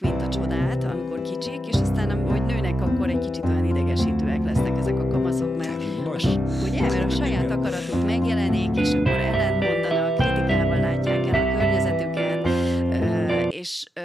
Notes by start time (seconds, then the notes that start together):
0.04 C2 C3 E3 G3 C4
0.08 E4
0.34 G4
0.60 C3 C4
0.89 E3
1.17 E4
1.46 C4
1.73 C2 G2 G3
2.01 C4
2.30 C2 C3 C4
2.57 E4
2.86 E2 C4
3.13 E3
3.43 F2 C4
3.71 F4
3.99 D2 C4
4.27 F3
4.55 C2 C3 E3 G3 C4 E4
4.86 G4
5.12 C3 C4
5.40 E3
5.69 E4
5.97 C4
6.23 C2 G2 G3
6.53 muted nylon-string guitar stroke
6.80 C2 C3 E3 A#3 C4 E4
7.08 E4
7.36 C3 C4
7.64 E3
7.92 F2 C4
8.22 F4
8.49 D2 A2
8.77 B2 D4 B4
9.06 C2 C3 E4 C5
9.34 G2 G4 E5
9.62 E3 G4 D5
9.91 G4 E5
10.19 C2 C4 C5 G5
10.48 G2 G4 E5
10.75 C3 G3
11.07 F4 D5
11.32 C2 C3 G4 E5
11.60 G2 G4 E5
11.89 E3
12.17 F4 D5
12.44 F2 F4 C5
13.00 A2 F3
13.28 B2 F4 D5